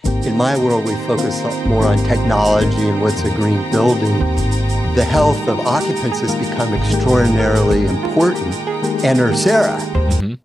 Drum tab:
SH |xx-xxx-xxx-xxx-x|xx-xxx-xxx-xxx-x|xx-xxx-xxx-xxx-x|xx-xxx-xxx-xxx-x|